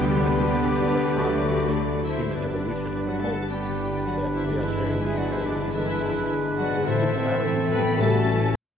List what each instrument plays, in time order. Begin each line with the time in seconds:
Already playing: harp D3 B3 G4, french horn section D3, cello section D3, trombone section G3 B3, viola section G3 B3, violin section G4 D5, flute G4, oboe B4
0.00 double bass section D2, bassoon B3, violin section D4, clarinet G4
0.27 harp D4
0.57 harp G4
0.87 harp B4
1.17 harp D3, viola section F#3 A3, trombone section F#3 A3, bassoon A3, clarinet F#4, violin section A4
1.46 harp D4
1.76 harp F#4
2.06 cello section E3, viola section E4, harp A4, flute C5, violin section E5
2.35 double bass section G1, harp G2, cello section D3, trombone section D3 B3, bassoon G3, violin section B3 D4 D5, clarinet D4, viola section D4, flute B4, oboe B4
2.54 harp B3
2.73 harp D4
2.92 harp G4
3.06 cello section F#3, viola section F#4, flute D5, violin section F#5
3.11 harp D4
3.20 cello section A3, viola section A4, flute F#5, violin section A5
3.30 harp D3
3.48 trombone section D3 B3, cello section G3, bassoon G3, harp B3, clarinet D4, french horn section D4, viola section G4, oboe B4, flute D5, violin section G5
3.67 harp D3
3.79 french horn section E4
3.86 harp D4
4.05 cello section F#3, french horn section D4, viola section F#4, harp G4, flute D5, violin section F#5
4.24 harp D4
4.34 cello section E3, viola section E4, flute C5, violin section E5
4.42 harp D3
4.47 cello section D3, viola section D4, flute B4, violin section D5
4.61 harp G2, trombone section D3 G#3, cello section E3, violin section G#3 E5, bassoon G#3, clarinet D4, viola section E4, french horn section E4, flute B4, oboe B4
4.80 harp B3
4.99 cello section G#3, harp D4
5.04 viola section G#4, flute E5, violin section G#5
5.17 cello section F#3, viola section F#4, harp G#4, flute D5, violin section F#5
5.32 cello section E3, viola section E4, flute C5, violin section E5
5.46 cello section D3, viola section D4, flute B4, violin section D5
5.55 harp D3
5.72 harp G2, trombone section D3 G#3, cello section E3, bassoon G#3, clarinet D4, viola section E4, oboe B4, flute B4, french horn section B4, violin section E5
5.94 harp B3
6.03 french horn section G#4
6.13 harp D4
6.30 harp G#4, french horn section B4
6.50 harp D4
6.58 cello section F#3, viola section F#4, flute D5, violin section F#5
6.68 harp D3
6.86 double bass section A1, harp A2, trombone section C3 A3, cello section E3, bassoon A3, violin section A3 C4 E5, clarinet C4, viola section E4, oboe A4, french horn section C5, flute C5
7.06 harp A3
7.25 harp C4
7.43 french horn section A4, harp A4
7.61 harp C4
7.70 cello section B3, viola section B4, flute G5, violin section B5
7.80 harp E3
7.99 harp A2, trombone section C#3 G3, bassoon G3, cello section A3, clarinet C#4, violin section C#4 A5, french horn section F#4, viola section A4, oboe A4, flute E5
8.18 harp A3
8.29 french horn section E4
8.37 harp C#4